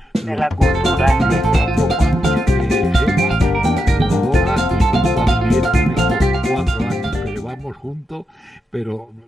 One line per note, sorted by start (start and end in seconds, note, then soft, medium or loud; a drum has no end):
0.15 snare medium
0.38 mid tom medium
0.51 floor tom medium
0.61 0.95 F1 loud
0.61 0.76 F3 medium
0.61 0.76 C4 medium
0.61 0.77 F4 medium
0.61 0.71 F4 medium
0.61 3.38 F4 medium
0.61 2.46 A4 medium
0.61 0.77 A4 medium
0.61 3.38 C5 medium
0.61 kick medium
0.61 closed hi-hat soft
0.61 shekere medium
0.74 0.82 A4 medium
0.74 shekere soft
0.85 1.01 C4 soft
0.85 1.00 A4 medium
0.85 0.94 F5 medium
0.85 cross-stick medium
0.85 closed hi-hat soft
0.85 high conga soft
0.85 low agogo medium
0.85 shekere medium
0.97 1.07 F1 medium
0.97 1.05 F4 medium
0.97 closed hi-hat soft
1.07 1.18 A4 medium
1.07 kick medium
1.07 closed hi-hat medium
1.07 shekere medium
1.19 1.42 C2 medium
1.19 1.29 F5 medium
1.19 cross-stick medium
1.19 high conga medium
1.19 low agogo medium
1.30 1.47 C4 soft
1.30 1.40 F4 medium
1.30 1.47 F4 soft
1.30 1.46 A4 medium
1.30 closed hi-hat soft
1.30 low conga medium
1.30 shekere medium
1.43 1.76 A1 medium
1.43 1.52 A4 medium
1.43 closed hi-hat medium
1.53 1.63 C5 medium
1.53 kick medium
1.53 cross-stick medium
1.53 closed hi-hat medium
1.53 low agogo medium
1.53 shekere medium
1.68 1.75 F4 medium
1.77 1.90 F1 medium
1.77 1.94 C4 soft
1.77 1.93 F4 medium
1.77 1.92 A4 medium
1.77 closed hi-hat medium
1.77 high conga medium
1.77 shekere medium
1.90 1.98 F5 medium
1.90 cross-stick medium
1.90 closed hi-hat medium
1.90 low agogo medium
2.00 2.13 D2 medium
2.00 2.10 F4 medium
2.00 kick medium
2.00 closed hi-hat medium
2.00 shekere medium
2.13 high conga medium
2.13 low conga medium
2.23 2.36 D2 medium
2.23 2.40 C4 medium
2.23 2.40 F4 medium
2.23 2.39 A4 medium
2.23 2.33 F5 medium
2.23 cross-stick medium
2.23 closed hi-hat medium
2.23 low conga medium
2.23 low agogo medium
2.23 shekere medium
2.37 2.44 F4 medium
2.37 closed hi-hat soft
2.37 high conga medium
2.47 2.70 C2 medium
2.47 2.62 F3 medium
2.47 2.63 F4 medium
2.47 2.56 G4 medium
2.47 4.32 G4 medium
2.47 2.63 G4 medium
2.47 muted steel-string acoustic guitar stroke medium
2.47 kick medium
2.47 closed hi-hat soft
2.47 shekere medium
2.60 muted clean electric guitar stroke medium
2.60 shekere soft
2.70 2.87 C4 soft
2.70 2.80 F4 medium
2.70 2.86 F4 soft
2.70 2.85 G4 medium
2.70 cross-stick medium
2.70 closed hi-hat soft
2.70 high conga medium
2.70 low agogo medium
2.70 shekere medium
2.83 2.93 F2 medium
2.83 closed hi-hat soft
2.94 3.03 F5 medium
2.94 kick medium
2.94 closed hi-hat medium
2.94 shekere loud
3.07 3.29 G2 medium
3.07 3.15 F4 medium
3.07 cross-stick medium
3.07 high conga medium
3.07 low agogo medium
3.17 3.33 C4 soft
3.17 3.33 F4 soft
3.17 3.32 G4 medium
3.17 3.26 G4 medium
3.17 closed hi-hat soft
3.17 low conga medium
3.17 shekere medium
3.30 3.40 A1 medium
3.30 3.37 F5 medium
3.30 closed hi-hat medium
3.40 3.63 G1 loud
3.40 3.55 G3 medium
3.40 3.55 A#3 medium
3.40 3.56 D4 loud
3.40 4.33 D4 medium
3.40 3.50 G4 medium
3.40 4.33 A#4 medium
3.40 3.56 A#4 medium
3.40 kick medium
3.40 cross-stick medium
3.40 closed hi-hat soft
3.40 low agogo medium
3.40 shekere medium
3.55 3.61 A#4 medium
3.64 3.77 E2 medium
3.64 3.80 A#3 medium
3.64 3.80 D4 medium
3.64 3.79 A#4 medium
3.64 3.73 G5 medium
3.64 closed hi-hat soft
3.64 high conga medium
3.64 shekere medium
3.76 3.85 G4 medium
3.76 cross-stick medium
3.76 closed hi-hat medium
3.76 low agogo medium
3.87 4.09 G1 loud
3.87 3.96 A#4 medium
3.87 kick loud
3.87 closed hi-hat soft
3.87 shekere medium
4.00 4.08 G5 medium
4.00 high conga medium
4.00 low conga medium
4.10 4.23 G2 medium
4.10 4.27 A#3 soft
4.10 4.26 D4 medium
4.10 4.26 A#4 medium
4.10 closed hi-hat soft
4.10 low conga medium
4.10 low agogo medium
4.10 shekere medium
4.23 closed hi-hat soft
4.23 high conga medium
4.33 4.68 F1 loud
4.33 4.48 F3 medium
4.33 4.49 C4 medium
4.33 7.11 C4 medium
4.33 4.49 F4 medium
4.33 7.11 F4 medium
4.33 4.43 F4 medium
4.33 4.49 A4 medium
4.33 6.19 A4 medium
4.33 kick medium
4.33 closed hi-hat soft
4.33 shekere medium
4.46 4.54 A4 medium
4.46 shekere soft
4.56 4.73 C4 soft
4.56 4.73 F4 soft
4.56 4.72 A4 medium
4.56 4.66 F5 medium
4.56 cross-stick medium
4.56 closed hi-hat soft
4.56 high conga medium
4.56 low agogo medium
4.56 shekere medium
4.69 4.80 F1 medium
4.69 4.78 F4 medium
4.69 closed hi-hat soft
4.80 4.90 A4 medium
4.80 kick loud
4.80 closed hi-hat medium
4.80 shekere medium
4.93 5.16 C2 medium
4.93 5.02 F5 medium
4.93 cross-stick medium
4.93 high conga medium
4.93 low agogo medium
5.04 5.20 C4 soft
5.04 5.19 F4 medium
5.04 5.13 F4 medium
5.04 5.19 A4 medium
5.04 closed hi-hat soft
5.04 low conga medium
5.04 shekere medium
5.16 5.49 A1 medium
5.16 5.24 A4 medium
5.16 closed hi-hat medium
5.27 5.36 F5 medium
5.27 kick medium
5.27 cross-stick medium
5.27 closed hi-hat soft
5.27 low agogo medium
5.27 shekere medium
5.41 5.48 F4 medium
5.50 5.62 F1 loud
5.50 5.67 C4 soft
5.50 5.66 F4 medium
5.50 5.65 A4 medium
5.50 closed hi-hat soft
5.50 high conga medium
5.50 shekere medium
5.63 5.71 F5 medium
5.63 cross-stick medium
5.63 closed hi-hat medium
5.63 low agogo medium
5.73 5.86 D2 medium
5.73 5.83 F4 medium
5.73 kick loud
5.73 closed hi-hat medium
5.73 shekere medium
5.86 high conga medium
5.86 low conga medium
5.96 6.09 A#1 medium
5.96 6.13 C4 medium
5.96 6.12 A4 medium
5.96 6.07 F5 medium
5.96 cross-stick medium
5.96 closed hi-hat medium
5.96 low conga medium
5.96 low agogo medium
5.96 shekere medium
6.09 6.18 F4 medium
6.09 closed hi-hat medium
6.09 high conga medium
6.20 6.42 C2 medium
6.20 6.35 F3 medium
6.20 6.35 C4 medium
6.20 6.35 F4 medium
6.20 8.04 G4 medium
6.20 6.36 G4 medium
6.20 6.30 G4 loud
6.20 kick medium
6.20 closed hi-hat soft
6.20 shekere medium
6.34 6.41 F5 medium
6.34 shekere soft
6.43 6.60 C4 soft
6.43 6.59 F4 medium
6.43 6.53 F4 medium
6.43 cross-stick medium
6.43 closed hi-hat soft
6.43 high conga medium
6.43 low agogo medium
6.43 shekere medium
6.56 6.67 F2 medium
6.56 closed hi-hat medium
6.56 shekere soft
6.66 6.76 F5 medium
6.66 kick medium
6.66 closed hi-hat medium
6.66 shekere medium
6.79 7.02 G2 medium
6.79 6.88 F4 medium
6.79 cross-stick medium
6.79 high conga medium
6.79 low agogo medium
6.90 7.06 C4 soft
6.90 7.06 F4 soft
6.90 7.05 G4 medium
6.90 7.00 G4 medium
6.90 closed hi-hat soft
6.90 low conga medium
6.90 shekere medium
7.02 7.12 D2 medium
7.02 7.11 F5 medium
7.02 closed hi-hat medium
7.02 shekere soft
7.12 7.35 G1 loud
7.12 7.28 A#3 medium
7.12 8.06 A#3 medium
7.12 8.05 D4 medium
7.12 7.23 D4 medium
7.12 7.29 G4 medium
7.12 muted steel-string acoustic guitar stroke medium
7.12 kick medium
7.12 cross-stick medium
7.12 closed hi-hat medium
7.12 low agogo medium
7.12 shekere medium
7.26 7.34 G4 medium
7.26 shekere soft
7.35 7.49 E2 medium
7.35 7.53 D4 soft
7.35 7.52 G4 medium
7.35 closed hi-hat soft
7.35 high conga medium
7.35 shekere medium
7.48 7.57 D4 medium
7.48 cross-stick medium
7.48 closed hi-hat soft
7.48 low agogo medium
7.59 7.82 G1 medium
7.59 7.69 G4 medium
7.59 kick medium
7.59 closed hi-hat soft
7.59 shekere medium
7.72 7.80 D5 medium
7.72 high conga medium
7.82 7.95 G2 medium
7.82 7.99 D4 soft
7.82 7.98 G4 medium
7.82 closed hi-hat medium
7.82 low conga medium
7.82 low agogo medium
7.82 shekere medium
7.95 closed hi-hat soft
7.95 low conga medium